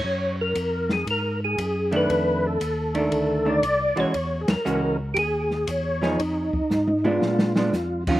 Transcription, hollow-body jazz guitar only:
1.91 D#3 A3 D4
2.95 D#3 A3 D4
3.45 D#3 A3 D4
3.96 E3 G#3 C#4 F#4
4.65 E3 G#3 C#4 F#4
6.02 F3 B3 D#4 G#4
7.04 G#3 B3 D4
7.56 G#3 B3 D4
8.08 D#3 F#3 C#4 F4

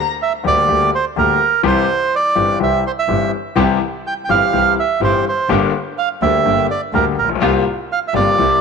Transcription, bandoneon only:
0.23 E5
0.47 D5
0.95 C5
1.18 A#4
1.67 C5
2.15 D5
2.63 E5
2.87 C5
2.99 E5
4.07 G5
4.25 G5
4.30 F5
4.80 E5
5.04 C5
5.29 C5
5.98 F5
6.22 E5
6.71 D5
6.95 A#4
7.19 A#4
7.92 F5
8.08 E5
8.16 D5

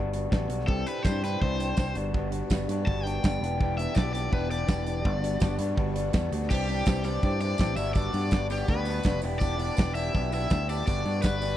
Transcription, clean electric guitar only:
Already playing: G3 B3 D4 F#4
0.12 B3 D4 F#4
0.30 G3 B3 D4 F#4
0.50 B3 D4 F#4
0.67 C3 E3 C4 D4 G4
0.86 C4 D4 G4
1.04 E3 C4 D4 G4
1.21 C4 D4 G4
1.41 C3 E3 C4 D4 G4
1.58 C4 D4 G4
1.75 C3 E3 C4 D4 G4
1.94 G3 B3 D4 F#4
2.13 G3 B3 D4 F#4
2.31 B3 D4 F#4
2.50 G3 B3 D4 F#4
2.69 B3 D4 F#4
2.86 G3 B3 D4 F#4
3.05 B3 D4 F#4
3.23 G3 B3 D4 F#4
3.41 E3 B3 D4 G4
3.59 E3 B3 D4 G4
3.78 B3 D4 G4
3.95 E3 B3 D4 G4
4.13 B3 D4 G4
4.30 E3 B3 D4 G4
4.49 B3 D4 G4
4.67 E3 B3 D4 G4
4.86 B3 D4 G4
5.03 G3 B3 D4 F#4
5.21 B3 D4 F#4
5.39 G3 B3 D4 F#4
5.58 B3 D4 F#4
5.76 G3 B3 D4 F#4
5.94 B3 D4 F#4
6.13 G3 B3 D4 F#4
6.32 B3 D4 F#4
6.50 C3 E3 C4 D4 G4
6.68 C3 E3 C4 D4 G4
6.86 C3 E3 C4 D4 G4
7.04 C3 E3 C4 D4 G4
7.22 C3 E3 C4 D4 G4
7.40 C3 E3 C4 D4 G4
7.58 C3 E3 C4 D4 G4
7.75 G3 B3 D4 F#4
7.95 G3 B3 D4 F#4
8.13 G3 B3 D4 F#4
8.30 G3 B3 D4 F#4
8.50 G3 B3 D4 F#4
8.68 G3 B3 D4 F#4
8.87 G3 B3 D4 F#4
9.04 G3 B3 D4 F#4
9.22 E3 B3 D4 G4
9.40 E3 B3 D4 G4
9.57 E3 B3 D4 G4
9.76 E3 B3 D4 G4
9.94 E3 B3 D4 G4
10.13 E3 B3 D4 G4
10.31 E3 B3 D4 G4
10.49 E3 B3 D4 G4
10.68 E3 B3 D4 G4
10.86 G3 B3 D4 F#4
11.04 G3 B3 D4 F#4
11.22 G3 B3 D4 F#4
11.40 G3 B3 D4 F#4

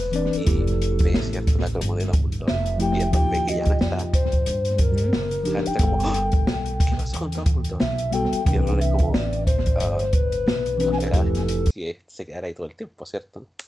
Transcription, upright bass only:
Already playing: E1
0.34 muted upright bass stroke
0.47 F1
1.14 A1
1.81 G1
2.48 F1
3.13 D#2
3.81 F2
4.47 G2
5.14 F#1
5.67 muted upright bass stroke
5.79 G1
6.47 B1
7.13 E2
7.80 B1
8.32 muted upright bass stroke
8.46 C2
9.14 A1
9.80 G1
10.46 B1
11.14 F1

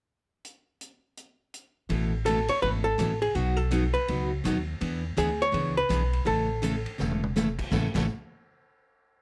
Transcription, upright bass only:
1.90 A1
2.63 G#1
2.98 A1
3.35 B1
4.09 C#2
4.46 D#2
4.81 E2
5.17 D2
5.54 C#2
5.90 B1
6.27 A1
7.00 E1
7.72 A1
7.95 A1

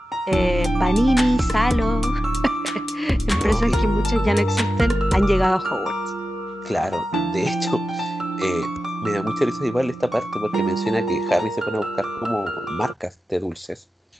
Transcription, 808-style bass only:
0.33 D1
1.39 D1
1.71 D1
3.09 C#1
3.31 F2
3.41 D2
3.52 D1
3.73 G1
4.26 G2
4.80 G1
5.12 F1

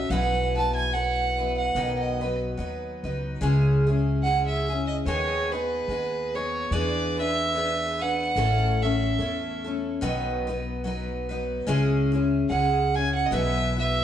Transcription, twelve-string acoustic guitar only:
Already playing: C#4 F#4 A4
0.10 B2 E3 F#3 B3 E4 B4
0.56 F#3 B3 E4 B4
0.93 F#3 B3 E4 B4
1.38 F#3 B3 E4 B4
1.75 B2 D#3 F#3 B3 D#4 B4
2.21 F#3 B3 D#4 B4
2.57 F#3 B3 D#4 B4
3.04 F#3 B3 D#4 B4
3.41 C#3 G#3 C#4 E4 G#4
3.87 C#4 E4 G#4
4.24 G#3 C#4 E4 G#4
4.69 C#4 E4 G#4
5.06 D#3 G#3 B3 D#4 G#4
5.52 B3 D#4 G#4
5.89 G#3 B3 D#4 G#4
6.35 B3 D#4 G#4
6.72 E3 B3 D4 G#4 B4
7.17 D4 G#4 B4
7.54 B3 D4 G#4 B4
7.99 D4 G#4 B4
8.36 A2 E3 A3 C#4 E4 A4
8.82 A3 C#4 E4 A4
9.18 A3 C#4 E4 A4
9.64 A3 C#4 E4 A4
10.01 B2 D#3 F#3 B3 D#4 B4
10.47 F#3 B3 D#4 B4
10.84 F#3 B3 D#4 B4
11.29 F#3 B3 D#4 B4
11.67 C#3 G#3 C#4 E4 G#4
12.12 C#4 E4 G#4
12.49 G#3 C#4 E4 G#4
12.94 C#4 E4 G#4
13.31 B2 E3 F#3 B3 E4 B4
13.77 F#3 B3 E4 B4

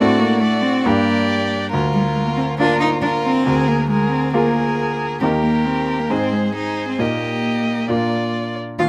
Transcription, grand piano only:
0.00 A2 A3 D4 F#4
0.86 G2 A#3 D4 G4
1.73 D2
2.60 A#3 D4 F4
3.47 D2
4.34 A#3 F4 G#4
5.23 D#2 A#3 D#4 G4
6.10 G#2 C4 D#4 G#4
6.99 A#2 A#3 D#4 G4
7.88 A#2 A#3 D4 F4
8.80 D#2

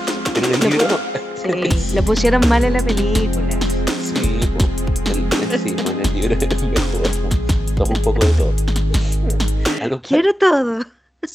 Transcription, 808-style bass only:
1.70 F1
2.43 C2
2.61 F1
3.15 F1
4.23 F1
4.60 F1
6.04 F1
6.76 F1
7.31 A#1
7.49 G#1
8.21 D#2
8.39 G#1
8.94 G#1

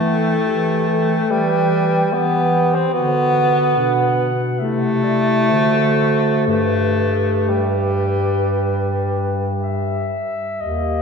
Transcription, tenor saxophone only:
Already playing: A3
1.31 G3
2.13 B3
2.75 C4
2.94 B3
4.59 A3
6.47 A3
7.49 G3
10.61 A#3

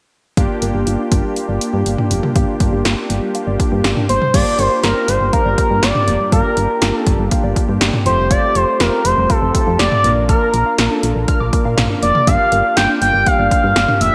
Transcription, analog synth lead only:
4.09 C5
4.34 D5
4.59 C5
4.84 A#4
5.08 C5
5.33 A#4
5.83 D5
6.33 A#4
6.97 A4
8.06 C5
8.31 D5
8.55 C5
8.80 A#4
9.05 C5
9.30 A4
9.79 D5
10.29 A#4
10.93 A4
12.02 D5
12.27 F5
12.77 G5
13.02 G5
13.27 F5
14.01 E5

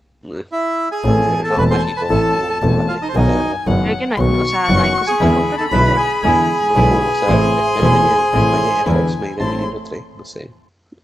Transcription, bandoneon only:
0.52 E4 E5
0.92 G#4 G#5
1.44 A4 A5
1.58 B4 B5
1.71 C5 C6
1.97 B4 B5
2.09 A4 A5
2.88 F4 F5
3.02 D#4 D#5
3.09 C5
3.16 D#4 D#5
4.69 F#4 F#5
5.07 G#4 G#5
5.58 A4 A5
5.70 B4 B5
5.97 G#4 G#5
6.23 G#4 G#5
9.40 A5

